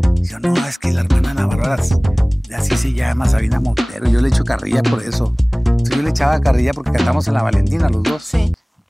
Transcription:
<<
  \new Staff \with { instrumentName = "FM bass" } { \clef bass \time 4/4 \key g \dorian \tempo 4 = 112 f,8 r16 f16 r8 f,8 f,16 r16 g,16 g,,16 r16 e,,16 f,,16 fis,,16 | g,,8 r16 g,,16 bes,,8 d,8 c,8 bes,,8 r8 a,,8 | bes,,8 r16 bes,8 r16 bes,,8 r16 bes,,16 bes,8 r16 bes,,16 c,16 des,16 | d,8 r16 d,16 f,8 a,8 g,8 f,8 r8 e,8 | }
  \new DrumStaff \with { instrumentName = "Drums" } \drummode { \time 4/4 <hh bd>16 hh16 hh16 hh16 <hc hh sn>16 hh16 hh16 hh16 <hh bd sn>16 <hh sn>16 hh16 <hh tommh>16 <hh toml>16 hh16 <hh tomfh>16 <hh tomfh>16 | <hh bd>16 hh16 hh16 hh16 <hc hh sn>16 hh16 hh16 hh16 <hh bd>16 hh16 <hh bd>16 hh16 <hc hh sn>16 hh16 <hho bd>16 hh16 | <hh bd>16 hh16 hh16 hh16 <hc hh sn>16 hh16 hh16 hh16 <hh bd>16 hh16 <hh bd>16 hh16 <hc hh sn>16 hh16 hho16 hh16 | <hh bd>16 hh16 hh16 hh16 <hc hh sn>16 hh16 hh16 hh16 <hh bd>16 hh16 <hh bd>16 hh16 <hc hh sn>16 hh16 <hho bd>16 hh16 | }
>>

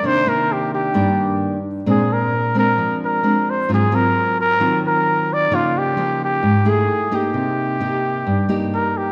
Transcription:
<<
  \new Staff \with { instrumentName = "Trumpet" } { \time 4/4 \key c \minor \tempo 4 = 131 c''8 bes'8 g'8 g'2 r8 | aes'8 bes'4 bes'4 bes'4 c''8 | aes'8 bes'4 bes'4 bes'4 d''8 | f'8 g'4 g'4 aes'4 g'8~ |
g'2. bes'8 g'8 | }
  \new Staff \with { instrumentName = "Nylon-string guitar" } { \time 4/4 \key c \minor << { <ees bes d'>8 <ees bes d'>4. <ees bes d'>4. r8 | <aes c' d'>4 r8 <aes c' d'>4. <aes c' d'>4 | <ges c' f'>8 <ges c' f'>4. <ges c' f'>2 | <f bes ees'>4 <f bes ees'>4 r8 <a e' aes'>4 <bes ees' g'>8~ |
<bes ees' g'>4 <bes ees' g'>4 r8 <bes ees' g'>4. | } \\ { c2 g,2 | bes,2 f2 | aes,2 ees2 | des2 aes,4 r4 |
c2 g,2 | } >> }
>>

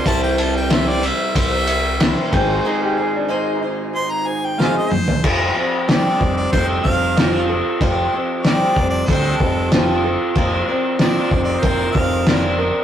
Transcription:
<<
  \new Staff \with { instrumentName = "Harmonica" } { \time 4/4 \key f \major \tempo 4 = 94 a''16 g''16 a''16 g''16 e''16 d''16 e''8 e''4. r8 | r2 c'''16 bes''16 aes''16 g''16 f''16 ees''16 c''8 | r4 d''8. d''16 c''8 f''4 r8 | r4 d''8. d''16 c''8 a'4 r8 |
r4 d''8. d''16 c''8 f''4 r8 | }
  \new Staff \with { instrumentName = "Pedal steel guitar" } { \time 4/4 \key f \major r2. r8 g''16 c''16 | aes'16 g'16 aes'16 d'16 r2. | r1 | r1 |
r1 | }
  \new Staff \with { instrumentName = "Steel-string acoustic guitar" } { \time 4/4 \key f \major <c e g c' e' c''>8 <g c' e' c''>8 <c e g c' e' c''>8 <g c' e' c''>8 <g c' e' c''>8 <g c' e' c''>8 <c e g c' e' c''>8 <ees' aes' c''>8 | <aes ees' aes' c''>8 <ees' aes' c''>8 <aes ees' aes' c''>8 <ees' aes' c''>8 <aes ees' aes' c''>8 <ees' aes' c''>8 <aes ees' aes' c''>8 <ees' aes' c''>8 | <f g c' g' a'>8 <c' g' a'>8 <f g c' g' a'>8 <c' g' a'>8 <g c' g' a'>8 <c' g' a'>8 <f g c' g' a'>8 <c' g' a'>8 | <f g c' g' a'>8 <c' g' a'>8 <f g c' g' a'>8 a'8 <g c' g' a'>8 <c' g' a'>8 <f g c' g' a'>8 <c' g' a'>8 |
<f bes c' bes' d''>8 <c' bes' d''>8 <f bes c' bes' d''>8 <c' bes' d''>8 <bes c' bes' d''>8 <c' bes' d''>8 <f bes c' bes' d''>8 <c' bes' d''>8 | }
  \new Staff \with { instrumentName = "Clean electric guitar" } { \time 4/4 \key f \major <c g c' e' g'>2.~ <c g c' e' g'>8 <aes, ees aes c' ees' aes'>8~ | <aes, ees aes c' ees' aes'>2. <aes, ees aes c' ees' aes'>8 r8 | f8 c'8 g8 c'8 a'8 c'8 f'8 a'8 | f8 c'8 g8 c'8 a'8 c'8 f'8 a'8 |
f8 c'8 f8 c'8 bes'8 c'8 d'8 bes'8 | }
  \new Staff \with { instrumentName = "Picked electric bass" } { \clef bass \time 4/4 \key f \major c,2 c,4. aes,,8 | r1 | f,,8 r4 f,,8 f,,8 f,,4. | f,,8 r4 f,,8 d,8 f,,4. |
f,,8 r4 f,,8 f,,8 f,,4. | }
  \new DrumStaff \with { instrumentName = "Drums" } \drummode { \time 4/4 <bd cymr>8 cymr8 <cymr sn>8 cymr8 <bd cymr>8 cymr8 <cymr sn>8 <bd cymr>8 | r4 r4 r4 sn8 toml16 tomfh16 | <cymc bd>4 <cymc sn>8 bd8 <cymc bd>8 bd8 <cymc sn>4 | <cymc bd>4 <cymc sn>8 bd8 <cymc bd>8 bd8 <cymc sn>4 |
<cymc bd>4 <cymc sn>8 bd8 <cymc bd>8 bd8 <cymc sn>4 | }
>>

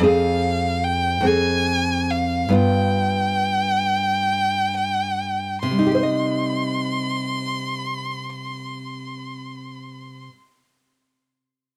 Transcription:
<<
  \new Staff \with { instrumentName = "Violin" } { \time 12/8 \key c \minor \tempo 4. = 39 f''4 g''8 aes''4 f''8 g''2. | c'''1. | }
  \new Staff \with { instrumentName = "Nylon-string guitar" } { \time 12/8 \key c \minor <f, c' aes'>4. <f, c' aes'>4. <g, b f'>2. | <c g ees' g' c'' ees''>1. | }
>>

